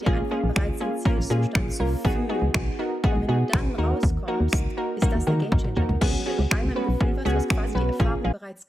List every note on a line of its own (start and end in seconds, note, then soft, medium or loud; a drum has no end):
0.06 0.22 A#1 loud
0.06 0.19 A#3 loud
0.06 0.19 C#4 loud
0.06 0.19 F4 loud
0.06 0.19 G#4 loud
0.06 kick loud
0.31 0.44 A#3 medium
0.31 0.44 C#4 medium
0.31 0.44 F4 medium
0.31 0.44 G#4 loud
0.43 0.51 A#1 medium
0.56 0.71 C#2 medium
0.56 0.69 A#3 medium
0.56 0.69 C#4 medium
0.56 0.69 F4 medium
0.56 0.69 G#4 medium
0.56 finger snap loud
0.56 kick loud
0.80 0.93 A#3 medium
0.80 0.93 C#4 medium
0.80 0.94 F4 medium
0.80 0.94 G#4 medium
1.05 1.18 A#3 loud
1.05 1.18 C#4 loud
1.05 1.18 F4 loud
1.05 1.18 A#4 loud
1.05 kick loud
1.18 1.26 A#1 medium
1.30 1.46 A#2 loud
1.30 1.43 A#3 medium
1.30 1.43 C#4 medium
1.30 1.43 F4 medium
1.30 1.43 G#4 loud
1.55 1.70 A#1 loud
1.55 1.68 A#3 medium
1.55 1.68 C#4 medium
1.55 1.68 F4 medium
1.55 1.68 G#4 medium
1.55 finger snap loud
1.55 kick loud
1.80 1.95 C2 medium
1.80 1.92 A#3 medium
1.80 1.93 C#4 medium
1.80 1.93 F4 medium
1.80 1.93 A#4 loud
2.05 2.12 B1 loud
2.05 2.17 B3 loud
2.05 2.17 D#4 loud
2.05 2.17 F#4 loud
2.05 2.18 G#4 loud
2.05 kick loud
2.29 2.42 B3 medium
2.29 2.42 D#4 medium
2.29 2.42 F#4 medium
2.29 2.42 G#4 loud
2.42 2.50 C#2 medium
2.54 2.70 B1 medium
2.54 2.67 B3 medium
2.54 2.67 D#4 medium
2.54 2.67 F#4 medium
2.54 2.67 G#4 medium
2.54 finger snap loud
2.54 kick loud
2.79 2.92 B3 medium
2.79 2.92 D#4 medium
2.79 2.92 F#4 medium
2.79 2.92 A#4 medium
3.04 3.16 B3 loud
3.04 3.17 D#4 loud
3.04 3.17 F#4 loud
3.04 3.17 G#4 loud
3.04 kick loud
3.16 3.24 B1 medium
3.28 3.44 B2 loud
3.28 3.41 B3 medium
3.28 3.41 D#4 medium
3.28 3.41 F#4 medium
3.28 3.42 G#4 loud
3.53 3.69 B1 medium
3.53 3.66 B3 medium
3.53 3.66 D#4 medium
3.53 3.66 F#4 medium
3.53 3.66 G#4 medium
3.53 finger snap loud
3.53 kick loud
3.78 3.94 D#2 loud
3.78 4.18 A#3 medium
3.78 4.18 D#4 medium
3.78 4.18 F#4 medium
3.78 4.18 A#4 loud
4.03 4.18 D#2 loud
4.03 kick loud
4.28 4.40 A#3 medium
4.28 4.41 D#4 medium
4.28 4.41 F#4 medium
4.28 4.41 A#4 loud
4.40 4.48 D#2 loud
4.52 4.68 C#2 medium
4.52 4.65 A#3 medium
4.52 4.65 D#4 medium
4.52 4.65 F#4 medium
4.52 4.66 A#4 medium
4.52 finger snap loud
4.52 kick loud
4.77 4.90 A#3 medium
4.77 4.90 D#4 medium
4.77 4.90 F#4 medium
4.77 4.90 A#4 loud
5.02 5.15 A#3 loud
5.02 5.15 D#4 loud
5.02 5.15 F#4 loud
5.02 5.15 A#4 loud
5.02 kick loud
5.02 high tom medium
5.15 5.22 D#2 medium
5.27 5.42 D#3 loud
5.27 5.40 A#3 medium
5.27 5.40 D#4 medium
5.27 5.40 F#4 medium
5.27 5.40 A#4 loud
5.27 mid tom medium
5.39 mid tom medium
5.52 5.60 D#2 loud
5.52 5.64 A#3 medium
5.52 5.65 D#4 medium
5.52 5.65 F#4 medium
5.52 5.65 A#4 medium
5.52 kick loud
5.52 mid tom medium
5.64 mid tom medium
5.76 5.84 D#2 medium
5.76 5.89 A#3 medium
5.76 5.89 D#4 medium
5.76 5.89 F#4 medium
5.76 5.90 A#4 medium
5.76 floor tom medium
5.89 5.97 C#2 medium
5.89 floor tom medium
6.01 6.17 C#2 loud
6.01 6.14 B3 loud
6.01 6.14 C#4 loud
6.01 6.14 F#4 loud
6.01 6.14 G#4 loud
6.01 kick loud
6.01 crash medium
6.26 6.39 B3 medium
6.26 6.39 C#4 medium
6.26 6.39 F#4 medium
6.26 6.39 G#4 loud
6.39 6.46 C#2 loud
6.51 6.64 B3 medium
6.51 6.64 C#4 medium
6.51 6.64 F#4 medium
6.51 6.64 G#4 medium
6.51 finger snap loud
6.51 kick loud
6.63 6.71 C#2 medium
6.76 6.88 B3 medium
6.76 6.88 C#4 medium
6.76 6.89 F#4 medium
6.76 6.89 B4 medium
6.88 6.96 B1 medium
7.00 7.13 B3 medium
7.00 7.13 C#4 medium
7.00 7.13 F#4 medium
7.00 7.13 G#4 medium
7.00 kick loud
7.25 7.41 C#2 loud
7.25 7.38 B3 loud
7.25 7.38 C#4 loud
7.25 7.38 F#4 loud
7.25 7.38 G#4 loud
7.50 7.63 B3 loud
7.50 7.63 C#4 loud
7.50 7.63 F#4 loud
7.50 7.63 G#4 loud
7.50 finger snap loud
7.50 kick loud
7.75 7.90 B1 medium
7.75 7.88 B3 medium
7.75 7.88 C#4 medium
7.75 7.88 F#4 medium
7.75 7.88 B4 medium
7.99 8.15 A#1 loud
7.99 8.12 A#3 loud
7.99 8.12 C#4 loud
7.99 8.13 F4 loud
7.99 8.13 G#4 loud
7.99 kick loud
8.24 8.34 A#1 loud
8.24 8.34 A#3 medium
8.24 8.34 C#4 medium
8.24 8.34 F4 medium
8.24 8.34 G#4 loud